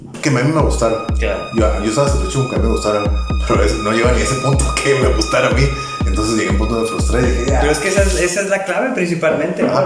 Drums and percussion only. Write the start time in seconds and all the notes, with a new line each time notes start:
0.60 kick, closed hi-hat
0.73 closed hi-hat
0.98 closed hi-hat
1.09 kick
1.22 closed hi-hat
1.58 kick
1.71 closed hi-hat
2.07 kick, closed hi-hat
2.20 closed hi-hat
2.45 closed hi-hat
2.56 kick, closed hi-hat
2.70 closed hi-hat
2.94 closed hi-hat
3.05 kick, closed hi-hat
3.19 closed hi-hat
3.30 kick
3.55 kick, closed hi-hat
3.68 closed hi-hat
4.04 kick, closed hi-hat
4.17 closed hi-hat
4.42 closed hi-hat
4.53 kick, closed hi-hat
4.66 closed hi-hat
4.91 closed hi-hat
5.02 kick, closed hi-hat
5.16 closed hi-hat
5.51 kick, closed hi-hat
5.65 closed hi-hat
6.01 kick, closed hi-hat
6.14 closed hi-hat
6.39 closed hi-hat
6.50 kick, closed hi-hat
6.63 closed hi-hat
6.88 closed hi-hat
6.99 kick, closed hi-hat
7.12 closed hi-hat
7.24 kick
7.48 kick, closed hi-hat
7.61 closed hi-hat
7.86 closed hi-hat
7.97 kick, closed hi-hat
8.11 closed hi-hat